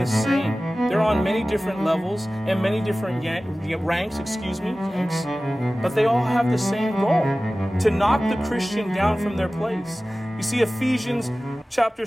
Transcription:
0.08 0.24 A2 medium
0.26 0.42 C#4 medium
0.44 0.59 A2 medium
0.60 0.75 E3 medium
0.77 0.92 B3 medium
0.93 1.08 E3 medium
1.09 1.25 D2 medium
1.26 1.41 A3 medium
1.43 1.58 D2 soft
1.59 1.74 F#3 medium
1.75 1.90 G3 soft
1.91 2.07 F#3 soft
2.08 3.06 A2 medium
3.08 3.24 B2 soft
3.25 3.41 A2 soft
3.41 3.58 F#2 soft
3.58 3.74 G2 soft
3.75 3.91 F#2 soft
3.92 4.08 E2 soft
4.08 4.25 D2 medium
4.27 4.42 A3 soft
4.43 4.59 D2 soft
4.60 4.75 F#3 medium
4.76 4.92 G3 medium
4.94 5.09 F#3 medium
5.08 5.24 E3 medium
5.25 5.41 D3 medium
5.42 5.58 C#3 medium
5.59 5.75 B2 medium
5.76 5.92 A2 medium
5.93 6.09 C#3 medium
6.10 6.26 B2 medium
6.27 6.43 B3 medium
6.44 6.59 B2 medium
6.61 6.76 G3 medium
6.76 6.92 A3 medium
6.93 7.08 G3 medium
7.07 7.23 E3 medium
7.24 7.39 C#3 medium
7.40 7.55 A2 medium
7.56 7.71 G2 medium
7.71 7.87 F#2 medium
7.87 8.03 E2 medium
8.03 8.19 D2 medium
8.22 8.37 A3 medium
8.38 8.53 D2 medium
8.54 8.69 F#3 medium
8.70 8.85 G#3 medium
8.87 9.02 F#3 medium
9.01 9.17 E2 medium
9.18 9.34 G#3 soft
9.34 9.50 E2 soft
9.52 9.68 E3 soft
9.68 9.84 F#3 soft
9.85 10.01 E3 soft
10.01 11.04 A2 medium
11.05 11.23 C#3 soft
11.23 11.41 B2 soft
11.41 11.59 C#3 soft

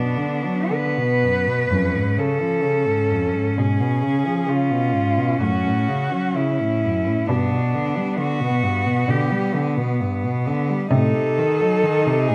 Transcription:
0.00 0.52 F#2 soft
0.00 0.19 B2 soft
0.00 1.72 B3 soft
0.00 0.74 D4 soft
0.17 0.47 D3 soft
0.45 0.73 F#3 soft
0.72 1.00 D3 soft
0.72 2.21 B4 medium
0.98 1.25 B2 soft
1.23 1.49 F#2 soft
1.47 1.70 B2 soft
1.70 1.95 F2 soft
1.70 2.47 F#2 soft
1.70 7.29 C#4 soft
1.94 2.19 G#2 soft
2.18 2.43 C#3 soft
2.18 3.60 A4 medium
2.41 2.65 F3 soft
2.64 2.89 C#3 soft
2.87 3.12 G#2 soft
3.11 3.36 F2 soft
3.34 3.57 G#2 soft
3.57 3.82 G#2 soft
3.57 4.31 B2 soft
3.57 4.51 G#4 soft
3.81 4.04 B2 soft
4.03 4.27 C#3 soft
4.25 4.50 F3 soft
4.49 4.73 C#3 soft
4.49 5.41 F4 soft
4.71 4.95 B2 soft
4.94 5.19 G#2 soft
5.18 5.40 B2 soft
5.40 5.67 F#2 soft
5.40 6.18 A2 soft
5.40 6.38 F#4 medium
5.65 5.90 A2 soft
5.89 6.14 C#3 soft
6.13 6.38 F#3 soft
6.36 6.63 C#3 soft
6.36 7.29 E4 soft
6.61 6.86 A2 soft
6.84 7.09 F#2 soft
7.08 7.29 A2 soft
7.28 7.53 G2 soft
7.28 8.02 B2 soft
7.28 10.87 B3 soft
7.28 8.18 D4 soft
7.52 7.77 B2 soft
7.75 7.98 D3 soft
7.97 8.20 G3 soft
8.19 8.42 D3 soft
8.19 9.12 F#4 medium
8.41 8.65 B2 soft
8.63 8.88 G2 soft
8.86 9.08 B2 soft
9.09 9.82 B2 soft
9.09 9.33 D3 soft
9.09 9.55 G4 soft
9.31 9.56 G3 soft
9.54 9.79 D3 soft
9.78 10.02 B2 soft
10.01 10.26 G2 soft
10.24 10.48 B2 soft
10.47 10.71 D3 soft
10.70 10.92 G3 soft
10.91 11.16 A2 soft
10.91 11.65 C3 soft
10.91 12.35 D#4 soft
10.91 12.30 A4 medium
11.14 11.39 C3 soft
11.38 11.62 D#3 soft
11.61 11.85 F#3 soft
11.83 12.08 D#3 soft
12.07 12.31 C3 soft
12.28 12.35 A2 soft
12.28 12.35 G#4 medium

